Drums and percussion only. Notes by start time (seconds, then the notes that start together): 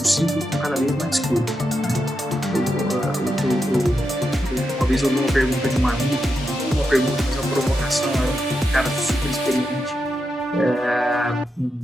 0.04 closed hi-hat
0.17 closed hi-hat, low conga
0.28 closed hi-hat, open hi-hat
0.41 closed hi-hat
0.52 snare, closed hi-hat, low conga
0.65 closed hi-hat
0.76 closed hi-hat, open hi-hat
0.88 closed hi-hat, low conga
1.00 closed hi-hat
1.12 closed hi-hat
1.24 snare, closed hi-hat, open hi-hat, low conga
1.36 closed hi-hat
1.47 snare, closed hi-hat
1.60 closed hi-hat, low conga
1.71 closed hi-hat, open hi-hat
1.83 closed hi-hat
1.90 closed hi-hat
1.95 closed hi-hat, low conga
2.07 closed hi-hat
2.19 closed hi-hat, open hi-hat
2.31 snare, closed hi-hat, low conga
2.42 snare, closed hi-hat
2.55 snare, closed hi-hat
2.66 closed hi-hat, open hi-hat, low conga
2.79 closed hi-hat
2.90 closed hi-hat
3.03 closed hi-hat, low conga
3.14 closed hi-hat, open hi-hat
3.27 closed hi-hat
3.38 snare, closed hi-hat, low conga
3.50 snare, closed hi-hat
3.62 closed hi-hat, open hi-hat
3.74 closed hi-hat, low conga
3.80 closed hi-hat
3.86 kick, closed hi-hat, low conga
3.98 closed hi-hat
4.09 closed hi-hat, open hi-hat
4.22 closed hi-hat, low conga
4.33 kick, snare, closed hi-hat
4.46 closed hi-hat
4.57 closed hi-hat, open hi-hat, low conga
4.69 closed hi-hat
4.81 kick, closed hi-hat
4.93 closed hi-hat, low conga
5.05 snare, closed hi-hat, open hi-hat
5.17 closed hi-hat
5.28 kick, snare, closed hi-hat, low conga
5.41 closed hi-hat
5.52 closed hi-hat, open hi-hat
5.64 closed hi-hat, low conga
5.70 closed hi-hat
5.76 kick, closed hi-hat
5.88 closed hi-hat
6.00 closed hi-hat, open hi-hat, low conga
6.12 snare, closed hi-hat
6.24 kick, snare, closed hi-hat
6.36 snare, closed hi-hat, low conga
6.47 closed hi-hat, open hi-hat
6.60 closed hi-hat
6.71 kick, closed hi-hat, low conga
6.84 closed hi-hat
6.95 closed hi-hat, open hi-hat
7.08 closed hi-hat, low conga
7.19 kick, snare, closed hi-hat
7.31 snare, closed hi-hat
7.43 closed hi-hat, open hi-hat, low conga
7.55 closed hi-hat
7.61 closed hi-hat
7.67 kick, closed hi-hat
7.79 closed hi-hat, low conga
7.90 closed hi-hat, open hi-hat
8.03 closed hi-hat
8.14 kick, snare, closed hi-hat, low conga
8.27 closed hi-hat
8.38 closed hi-hat, open hi-hat
8.50 closed hi-hat, low conga
8.62 kick, closed hi-hat
8.74 closed hi-hat
8.85 snare, closed hi-hat, open hi-hat, low conga
8.98 closed hi-hat
9.09 kick, snare, closed hi-hat
9.22 closed hi-hat, low conga
9.33 closed hi-hat, open hi-hat
9.46 closed hi-hat
9.51 closed hi-hat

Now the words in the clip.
Os ciclos estão cada vez mais curtos. Né? Eu, eu, eu, uma vez ouvi uma pergunta de um amigo, né? não uma pergunta, mas uma provocação. Era um, um cara super experiente, é,